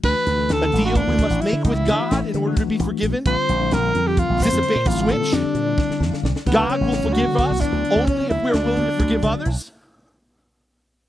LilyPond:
<<
  \new Staff \with { instrumentName = "Flute" } { \time 7/8 \key d \major \tempo 4 = 131 r2. r8 | r2. r8 | r2. r8 | r2. r8 |
b'8 cis''4 fis''4 d''4 | cis''8 e''8 d''2 r8 | }
  \new Staff \with { instrumentName = "Tenor saxophone" } { \time 7/8 \key d \major b'4 a'8. fis'16 d'4 e'8 | e'4. r2 | c''4 bes'8. g'16 f'8 c''4 | f'8 a'8 d'2 r8 |
b8 cis'4 fis'4 d'4 | cis'8 e'8 d'2 r8 | }
  \new Staff \with { instrumentName = "Tine electric piano" } { \time 7/8 \key d \major r2. r8 | r2. r8 | r2. r8 | r2 r8 a''16 f''16 d''8 |
r2. r8 | r2. r8 | }
  \new Staff \with { instrumentName = "Tine electric piano" } { \time 7/8 \key d \major <e a d' fis'>8. <e a d' a'>16 <e a d' a'>8. <e a d' e'>4. r16 | <e a d' e'>8. <e a d' fis'>16 <e a d' a'>8. <e a d' fis'>4. r16 | <d g c' f'>8. <d g c' e'>16 <d g c' f'>8. <d g c' f'>4. r16 | <d g c' f'>8. <d g c' f'>16 <d g c' g'>8. <d g c' e'>4. r16 |
<cis fis b e'>8 <cis fis b cis'>8. r16 <cis fis b d'>8. <cis fis b e'>16 <d fis b e'>8. r16 | <cis fis b fis'>4 r16 <d fis b fis'>4.~ <d fis b fis'>16 r8 | }
  \new Staff \with { instrumentName = "Slap bass" } { \clef bass \time 7/8 \key d \major d,16 r16 d,8 d,8 a,,8. d,8 a,,16 r16 d16 | cis,8 d16 r16 a,,16 r16 d8 r8 a,,16 r16 b,,16 r16 | bes,,16 r16 bes,,8 bes,,8 f,8. bes,,8 f,16 r16 bes,16 | a,,8 bes,16 r16 f,16 r16 bes,8 r8 f,16 r16 c,16 r16 |
d,8 r16 a,,8 d,8 d8 cis,16 r16 d,16 r16 d,16 | r8 d,16 r16 d,8 d,16 r16 d,8 cis,16 r16 b,,16 r16 | }
  \new DrumStaff \with { instrumentName = "Drums" } \drummode { \time 7/8 <cymc bd>8 hh8 <hh sn>8 hh8 <hh bd>8 <hh bd sn>8 hh8 | <hh bd>8 hh8 <hh sn>8 hh8 <hh bd sn>8 <hh bd>8 hh8 | <hh bd>8 hh8 <hh sn>8 hh8 <hh bd>8 <hh bd>8 hh8 | <hh bd>8 hh8 <hh sn>8 hh8 <bd sn>16 sn16 sn16 sn16 sn16 sn16 |
<hh bd>8 hh8 <hh sn>8 hh8 <hh bd sn>8 <hh bd sn>8 hh8 | <hh bd>8 hh8 <hh sn>8 hh8 <hh bd>8 <hh bd>8 hh8 | }
>>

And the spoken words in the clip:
A deal we must make with God in order to be forgiven? Is this a bait and switch? God will forgive us only if we're willing to forgive others?